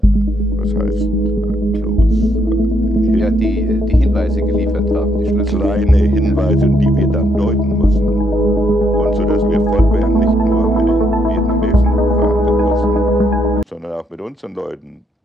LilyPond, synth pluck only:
\new Staff \with { instrumentName = "Synth pluck" } { \time 4/4 \key gis \phrygian \tempo 4 = 123 gis16 gis16 dis'16 gis16 dis'16 gis16 gis16 gis16 dis'16 gis16 dis'16 gis16 gis16 gis16 dis'16 gis16 | e'16 a16 a16 a16 e'16 a16 e'16 a16 a16 a16 e'16 a16 e'16 a16 a16 a16 | dis'16 gis16 dis'16 gis16 gis16 gis16 dis'16 gis16 dis'16 gis16 gis16 gis16 dis'16 gis16 dis'16 gis16 | gis16 gis16 e'16 gis16 e'16 gis16 gis16 gis16 e'16 gis16 e'16 gis16 gis16 gis16 e'16 gis16 |
dis'16 gis16 gis16 gis''16 dis'16 gis16 dis'16 gis16 gis16 gis''16 dis'16 gis16 dis'16 gis16 gis16 gis''16 | e'16 a16 e'16 a16 a16 a''16 e'16 a16 e'16 a16 a16 a''16 e'16 a16 e'16 a16 | gis16 gis''16 dis'16 gis16 dis'16 gis16 gis16 gis''16 dis'16 gis16 dis'16 gis16 gis16 gis''16 dis'16 gis16 | }